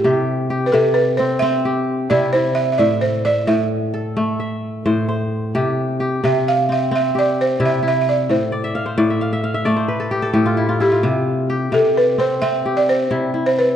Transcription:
<<
  \new Staff \with { instrumentName = "Balafon" } { \time 12/8 \key c \major \tempo 4. = 87 g'4~ g'16. b'32 a'8 b'8 c''8 e''4. d''8 c''8 e''16. e''32 | d''8 c''8 d''8 e''2 r2 r8 | r4. e''8 f''8 e''8 e''8 d''8 c''8 e''8 e''16. e''32 d''8 | c''2 r2. r8 g'8~ |
g'4. a'8 b'8 c''8 e''8. d''16 c''4~ c''16 c''16 b'8 | }
  \new Staff \with { instrumentName = "Kora" } { \time 12/8 \key c \major <g' c''>4 g'4. c'4 g'4 e'8 e'4 | e''4 e''4. a'4 e''4 c''8 c''4 | g'4 g'4. c'4 g'4 e'8 e'4~ | e'8 d''16 e''16 f''16 c''16 d''16 e''16 f''16 e''16 f''16 e''16 d''16 c''16 b'16 a'16 g'16 a'16 g'16 f'16 e'16 f'16 e'16 f'16~ |
f'16 r8. g'4. c'4 g'4 e'8 e'4 | }
  \new Staff \with { instrumentName = "Kora" } { \clef bass \time 12/8 \key c \major c4 r8 c4 r8 c'4 r8 c4 r8 | a,4 r8 a,4 r8 a4 r8 a,4 r8 | c4 r8 c4 r8 c'4 r8 c4 r8 | a,4 r8 a,4 r8 a4 r8 a,4 r8 |
c4 r8 c4 r8 c'4 r8 c4 r8 | }
>>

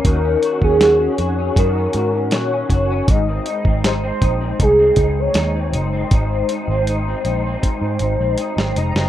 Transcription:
<<
  \new Staff \with { instrumentName = "Soft synth lead" } { \time 4/4 \key aes \mixolydian \tempo 4 = 79 bes'8. aes'8. aes'8 bes'4 des''4 | ees''4 c''4 aes'8. des''8. c''8~ | c''2.~ c''8 bes''8 | }
  \new Staff \with { instrumentName = "Clean electric guitar" } { \time 4/4 \key aes \mixolydian <ees ges'>16 des'16 ges'16 des'16 ges'16 des'16 ges'16 des'16 <ees ges'>16 des'16 ges'16 des'16 ges'16 des'16 ges'16 des'16 | <aes, ees'>16 c'16 ees'16 c'16 ees'16 c'16 ees'16 c'16 <aes, ees'>16 c'16 ees'8 ees'16 c'16 ees'16 c'16 | <aes, ees'>16 c'16 ees'16 c'16 ees'16 c'16 ees'16 c'16 <aes, ees'>16 c'16 ees'16 c'16 ees'16 c'16 ees'16 c'16 | }
  \new Staff \with { instrumentName = "Picked electric bass" } { \clef bass \time 4/4 \key aes \mixolydian ees,8 r16 ees,8. f,8 ges,8 aes,8 bes,8 ges,,8 | aes,,8 r16 aes,,8. bes,,8 c,8 des,8 ees,8 ges,,8 | aes,,8 r16 aes,,8. bes,,8 r16 aes,16 aes,,16 bes,,16 r16 aes,,16 f,,16 ges,,16 | }
  \new DrumStaff \with { instrumentName = "Drums" } \drummode { \time 4/4 <hh bd>8 hh16 bd16 <hh sn>8 hh8 <hh bd>8 hh8 <hh sn>8 <hh bd>8 | <hh bd>8 hh16 bd16 <hh sn>8 <hh bd>8 <hh bd>8 <hh bd>8 <hh sn>8 hh8 | <hh bd>8 hh8 hh8 hh8 <hh bd>8 hh8 hh16 sn16 hh16 sn16 | }
>>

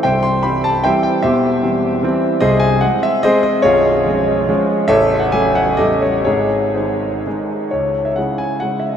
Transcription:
<<
  \new Staff \with { instrumentName = "Grand piano" } { \time 3/4 \key c \major \tempo 4 = 144 <c'' e'' g''>8 c'''8 b''8 a''8 <c'' e'' g''>8 g''8 | <g' c'' e''>2~ <g' c'' e''>8 r8 | \key gis \phrygian <gis' bis' dis''>8 gis''8 fis''8 e''8 <gis' bis' dis''>8 dis''8 | <eis' gis' cis''>2~ <eis' gis' cis''>8 r8 |
<a' cis'' e''>8. fis''16 gis''8 fis''8 <g' a' dis''>8 cis''8 | <gis' cis''>4 <dis' gis' bis'>4. r8 | cis''8. e''16 fis''8 gis''8 fis''8 e''16 dis''16 | }
  \new Staff \with { instrumentName = "Grand piano" } { \clef bass \time 3/4 \key c \major <c,, c,>4 <e g c'>4 <e g c'>4 | <e,, e,>4 <e g c'>4 <e g c'>4 | \key gis \phrygian <bis,,, bis,,>4 <gis bis>4 <gis bis>4 | <b,,, b,,>4 <eis gis cis'>4 <eis gis cis'>4 |
<a,,, a,,>4 <fis a cis'>4 <a,,, a,, g cis'>4 | <gis,, gis,>4 <dis gis>4 <dis gis dis'>4 | cis,4 <cis gis e'>4 <cis gis e'>4 | }
>>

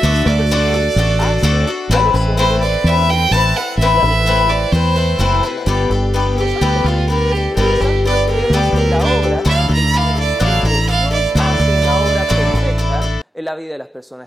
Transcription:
<<
  \new Staff \with { instrumentName = "Fiddle" } { \time 4/4 \key g \major \tempo 4 = 127 e''8 d''2. r8 | r4 c''8 d''8 e''8 g''8 a''8 fis''8 | e''4. d''8 c''4. r8 | r4. g'4 f'8 bes'8 g'8 |
bes'8 g'8 d''8 bes'8 d''8 bes'8 d'8 r8 | f''8 bes''8 f''8 d''8 f''8 bes''8 f''8 d''8 | d''2. r4 | }
  \new Staff \with { instrumentName = "Twelve-string acoustic guitar" } { \time 4/4 \key g \major <d a d' fis' a'>8 <d' fis' a'>8 <d a d' fis' a'>8 <d' fis' a'>8 <a d' fis' a'>8 <d' fis' a'>8 <d a d' fis' a'>8 <d' fis' a'>8 | <a, e a c' e' b'>8 <a c' e' b'>8 <a, e a c' e' b'>8 <a c' e' b'>8 <a c' e' b'>8 <a c' e' b'>8 <a, e a c' e' b'>8 <a c' e' b'>8 | <a, e a c' e' b'>8 <a c' e' b'>8 <a, e a c' e' b'>8 <a c' e' b'>8 <a c' e' b'>8 <a c' e' b'>8 <a, e a c' e' b'>8 <c' e' b'>8 | <g b d' g' a'>8 <d' g' a'>8 <b d' g' a'>8 <d' g' a'>8 <g b d' g' a'>8 <d' g' a'>8 <b d' g' a'>8 <d' g' a'>8 |
<g b d' g' a'>8 <d' g' a'>8 <b d' g' a'>8 <d' g' a'>8 <g b d' g' a'>8 <d' g' a'>8 <b d' g' a'>8 <d' g' a'>8 | <d fis a d' e' a'>8 <a d' e' a'>8 <a d' e' a'>8 <a d' e' a'>8 <d fis a d' e' a'>8 <a d' e' a'>8 <a d' e' a'>8 <a d' e' a'>8 | <d fis a d' e' a'>8 <a d' e' a'>8 <a d' e' a'>8 <a d' e' a'>8 <d fis a d' e' a'>8 <a d' e' a'>8 <a d' e' a'>8 <a d' e' a'>8 | }
  \new Staff \with { instrumentName = "Fingered electric bass" } { \clef bass \time 4/4 \key g \major d,8 d,4. a,,4 d,8 r8 | a,,8 a,,4. e,4 a,,8 r8 | a,,8 a,,4. e,4 fis,,8 r8 | g,,8 g,,4. d,8 d,4. |
g,,8 g,,4. d,8 d,4. | d,8 d,4. a,,8 a,,4. | d,8 d,4. a,,8 a,,4. | }
>>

